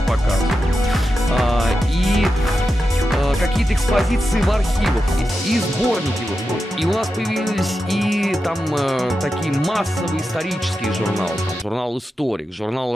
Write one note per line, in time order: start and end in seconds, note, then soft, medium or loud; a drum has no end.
0.00 5.34 A3 medium
0.00 5.34 C#4 medium
0.00 6.57 E4 medium
0.00 6.75 B4 medium
0.00 11.62 F#5 medium
0.08 0.20 E2 medium
0.08 kick loud
0.08 cross-stick medium
0.08 closed hi-hat medium
0.08 ride medium
0.19 0.29 E1 medium
0.19 0.28 A2 medium
0.19 closed hi-hat medium
0.29 0.40 E1 loud
0.29 0.36 G2 medium
0.29 open hi-hat loud
0.40 0.51 E1 medium
0.40 0.56 E3 medium
0.40 0.56 B3 medium
0.40 0.56 G4 medium
0.40 closed hi-hat medium
0.51 0.57 E3 medium
0.51 kick loud
0.51 clap loud
0.51 closed hi-hat medium
0.51 ride medium
0.62 0.72 E1 medium
0.62 0.74 E2 loud
0.62 1.36 E3 loud
0.62 1.36 B3 medium
0.62 1.36 G4 loud
0.62 cross-stick medium
0.62 closed hi-hat soft
0.73 0.83 E1 loud
0.73 0.77 F#2 medium
0.73 open hi-hat medium
0.84 0.94 E1 medium
0.84 0.96 E2 medium
0.84 closed hi-hat medium
0.95 1.04 A2 medium
0.95 kick loud
0.95 clap medium
0.95 closed hi-hat medium
0.95 ride medium
1.06 1.16 E1 medium
1.06 1.12 G2 medium
1.06 closed hi-hat medium
1.16 1.27 E1 loud
1.16 cross-stick medium
1.16 open hi-hat loud
1.27 1.38 E1 medium
1.27 1.33 E3 medium
1.27 closed hi-hat medium
1.38 1.51 E2 loud
1.38 1.54 E3 medium
1.38 1.54 B3 medium
1.38 1.54 G4 loud
1.38 kick loud
1.38 clap loud
1.38 closed hi-hat medium
1.38 ride medium
1.49 1.59 E1 medium
1.49 1.53 F#2 medium
1.49 closed hi-hat soft
1.60 1.70 E1 loud
1.60 1.72 E2 medium
1.60 open hi-hat medium
1.71 1.81 E1 medium
1.71 1.80 A2 medium
1.71 cross-stick medium
1.71 closed hi-hat medium
1.82 1.88 G2 medium
1.82 kick loud
1.82 closed hi-hat medium
1.82 ride medium
1.93 2.03 E1 medium
1.93 closed hi-hat medium
2.03 2.14 E1 loud
2.03 2.09 E3 medium
2.03 open hi-hat loud
2.14 2.25 E1 medium
2.14 2.27 E2 loud
2.14 2.30 E3 medium
2.14 2.30 B3 medium
2.14 2.30 G4 loud
2.14 closed hi-hat medium
2.25 2.29 F#2 medium
2.25 kick loud
2.25 cross-stick medium
2.25 clap loud
2.25 closed hi-hat medium
2.25 ride medium
2.36 2.46 E1 medium
2.36 2.48 E2 medium
2.36 2.46 E3 loud
2.36 2.46 B3 medium
2.36 2.46 G4 loud
2.36 closed hi-hat medium
2.47 2.57 E1 loud
2.47 2.56 A2 medium
2.47 clap medium
2.47 open hi-hat medium
2.58 2.68 E1 medium
2.58 2.64 G2 medium
2.58 closed hi-hat medium
2.69 kick loud
2.69 closed hi-hat loud
2.69 ride medium
2.80 2.90 E1 medium
2.80 2.85 E3 medium
2.80 cross-stick medium
2.80 closed hi-hat medium
2.90 3.01 E1 loud
2.90 3.03 E2 loud
2.90 open hi-hat loud
3.01 3.12 E1 medium
3.01 3.05 F#2 medium
3.01 3.17 E3 medium
3.01 3.17 B3 medium
3.01 3.17 G4 loud
3.01 closed hi-hat medium
3.12 3.25 E2 medium
3.12 kick loud
3.12 clap loud
3.12 closed hi-hat medium
3.12 ride medium
3.23 3.33 E1 medium
3.23 3.32 A2 medium
3.23 closed hi-hat medium
3.34 3.44 E1 loud
3.34 3.40 G2 medium
3.34 cross-stick medium
3.34 open hi-hat medium
3.45 3.55 E1 medium
3.45 closed hi-hat medium
3.56 3.62 E3 medium
3.56 kick loud
3.56 closed hi-hat medium
3.56 ride medium
3.67 3.77 E1 medium
3.67 3.79 E2 loud
3.67 closed hi-hat medium
3.77 3.88 E1 loud
3.77 3.81 F#2 medium
3.77 open hi-hat loud
3.88 3.99 E1 medium
3.88 4.01 E2 medium
3.88 4.04 E3 medium
3.88 4.04 B3 medium
3.88 4.04 G4 loud
3.88 cross-stick medium
3.88 closed hi-hat medium
3.99 4.08 A2 medium
3.99 kick loud
3.99 clap loud
3.99 closed hi-hat medium
3.99 ride medium
4.10 4.20 E1 medium
4.10 4.16 G2 medium
4.10 4.83 E3 loud
4.10 4.83 B3 medium
4.10 4.83 G4 loud
4.10 closed hi-hat medium
4.21 4.31 E1 loud
4.21 open hi-hat medium
4.32 4.42 E1 medium
4.32 4.38 E3 medium
4.32 closed hi-hat medium
4.42 4.55 E2 loud
4.42 kick loud
4.42 cross-stick medium
4.42 clap medium
4.42 closed hi-hat loud
4.42 ride medium
4.54 4.64 E1 medium
4.54 4.57 F#2 medium
4.54 closed hi-hat medium
4.64 4.75 E1 medium
4.64 4.70 E3 medium
4.64 open hi-hat loud
4.75 4.86 E1 medium
4.75 4.84 E2 medium
4.75 closed hi-hat medium
4.86 4.92 E3 medium
4.86 kick loud
4.86 clap loud
4.86 closed hi-hat medium
4.86 ride medium
4.97 5.07 E1 medium
4.97 5.01 B2 medium
4.97 cross-stick medium
4.97 closed hi-hat medium
5.08 5.18 E1 loud
5.08 5.14 D2 loud
5.08 5.18 E3 loud
5.08 5.18 B3 medium
5.08 5.18 G4 loud
5.08 open hi-hat medium
5.19 5.29 E1 medium
5.19 5.28 B2 medium
5.19 closed hi-hat medium
5.29 5.42 F#2 loud
5.29 11.62 F#4 medium
5.29 closed hi-hat medium
5.29 crash medium
5.29 downlifter medium
5.40 5.44 G2 medium
5.40 closed hi-hat medium
5.49 5.64 F#2 medium
5.49 11.62 C#5 medium
5.49 closed hi-hat medium
5.62 5.71 B2 medium
5.62 5.78 F#3 medium
5.62 5.78 C#4 medium
5.62 5.78 A4 loud
5.62 closed hi-hat medium
5.73 5.79 A2 medium
5.73 closed hi-hat medium
5.84 5.94 F#3 medium
5.84 5.94 C#4 medium
5.84 5.94 A4 loud
5.84 closed hi-hat medium
5.95 6.01 F#3 medium
5.95 closed hi-hat medium
6.06 6.18 F#2 loud
6.06 closed hi-hat medium
6.16 6.20 G2 medium
6.16 closed hi-hat medium
6.27 6.40 F#2 medium
6.27 closed hi-hat medium
6.38 6.47 B2 medium
6.38 closed hi-hat medium
6.49 6.55 A2 medium
6.49 6.65 F#3 medium
6.49 6.65 C#4 medium
6.49 6.65 A4 medium
6.49 closed hi-hat medium
6.60 closed hi-hat medium
6.71 6.77 F#3 medium
6.71 closed hi-hat soft
6.82 6.94 F#2 loud
6.82 closed hi-hat medium
6.93 6.96 G2 medium
6.93 closed hi-hat medium
7.03 7.16 F#2 medium
7.03 closed hi-hat medium
7.14 7.23 B2 medium
7.14 closed hi-hat medium
7.25 7.31 A2 medium
7.25 closed hi-hat medium
7.36 7.52 F#3 medium
7.36 7.52 C#4 medium
7.36 7.52 A4 medium
7.36 closed hi-hat medium
7.47 7.53 F#3 medium
7.47 closed hi-hat medium
7.58 7.70 F#2 loud
7.58 8.31 F#3 medium
7.58 8.31 C#4 medium
7.58 8.31 A4 loud
7.58 closed hi-hat medium
7.69 7.72 G2 medium
7.69 closed hi-hat medium
7.80 7.92 F#2 medium
7.80 closed hi-hat medium
7.90 7.99 B2 medium
7.90 closed hi-hat loud
8.01 8.07 A2 medium
8.01 closed hi-hat medium
8.12 closed hi-hat medium
8.23 8.29 F#3 medium
8.23 closed hi-hat medium
8.34 8.46 F#2 loud
8.34 8.50 F#3 medium
8.34 8.50 C#4 medium
8.34 8.50 A4 loud
8.34 closed hi-hat medium
8.45 8.48 G2 medium
8.45 closed hi-hat medium
8.55 8.68 F#2 medium
8.55 closed hi-hat medium
8.67 8.75 B2 medium
8.67 closed hi-hat medium
8.77 8.83 A2 medium
8.77 closed hi-hat medium
8.77 riser medium
8.88 closed hi-hat medium
8.99 9.05 F#3 medium
8.99 closed hi-hat medium
9.10 9.22 F#2 loud
9.10 9.26 F#3 medium
9.10 9.26 C#4 medium
9.10 9.26 A4 loud
9.10 closed hi-hat medium
9.21 9.24 G2 medium
9.21 closed hi-hat medium
9.32 9.44 F#2 medium
9.32 9.41 F#3 medium
9.32 9.41 C#4 medium
9.32 9.41 A4 loud
9.32 closed hi-hat medium
9.42 9.52 B2 medium
9.42 closed hi-hat medium
9.53 9.59 A2 medium
9.53 closed hi-hat medium
9.64 closed hi-hat medium
9.75 9.81 F#3 medium
9.75 closed hi-hat medium
9.86 9.98 F#2 loud
9.86 closed hi-hat medium
9.97 10.00 G2 medium
9.97 10.13 F#3 medium
9.97 10.13 C#4 medium
9.97 10.13 A4 medium
9.97 closed hi-hat medium
10.08 10.20 F#2 medium
10.08 closed hi-hat medium
10.19 10.27 B2 medium
10.19 closed hi-hat soft
10.29 10.35 A2 medium
10.29 closed hi-hat medium
10.40 closed hi-hat medium
10.51 10.57 F#3 medium
10.51 closed hi-hat medium
10.62 10.74 F#2 loud
10.62 closed hi-hat medium
10.73 10.76 G2 medium
10.73 closed hi-hat medium
10.84 10.96 F#2 medium
10.84 11.00 F#3 medium
10.84 11.00 C#4 medium
10.84 11.00 A4 loud
10.84 closed hi-hat medium
10.95 11.04 B2 medium
10.95 closed hi-hat medium
11.06 11.11 A2 medium
11.06 11.62 F#3 medium
11.06 11.62 C#4 medium
11.06 11.62 A4 loud
11.06 closed hi-hat soft
11.16 closed hi-hat medium
11.27 11.33 F#3 medium
11.27 closed hi-hat medium
11.38 11.51 F#2 loud
11.38 closed hi-hat medium
11.49 11.53 G2 medium
11.49 closed hi-hat medium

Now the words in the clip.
показывают. Э, и какие-то экспозиции в архивах есть, и сборники выходят. И у нас появились и там э, такие массовые исторические журналы, там журнал «Историк», журнал